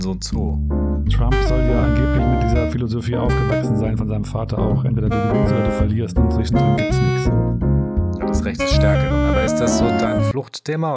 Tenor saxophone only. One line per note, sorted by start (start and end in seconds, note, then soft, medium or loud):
1.31 1.48 G4 medium
1.46 1.84 D#4 medium
1.83 2.20 D4 medium
2.19 2.54 F4 medium
2.55 2.68 D#4 medium
3.29 3.49 G4 medium
3.51 3.59 D#4 medium
5.11 5.31 A#3 medium
5.33 5.48 G#3 medium
5.47 5.82 C4 medium
6.55 6.76 F4 medium
6.77 6.92 D#4 medium
6.91 7.26 F#4 medium
8.60 8.75 C#4 medium
8.73 8.96 D#4 loud
8.95 9.12 C4 medium
9.10 9.35 D4 medium
9.33 9.49 C4 medium
9.47 9.72 D#4 medium
9.71 9.85 E4 medium
9.84 10.07 F4 medium
10.05 10.21 D#4 medium
10.19 10.31 C#4 medium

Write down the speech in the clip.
so ein Zoo. Trump soll ja angeblich mit dieser Philosophie aufgewachsen sein von seinem Vater auch. Entweder du gewinnst oder du verlierst und zwischendrin gibt's nichts so. Ja, das Recht des Stärkeren. Aber ist das so dein Fluchtthema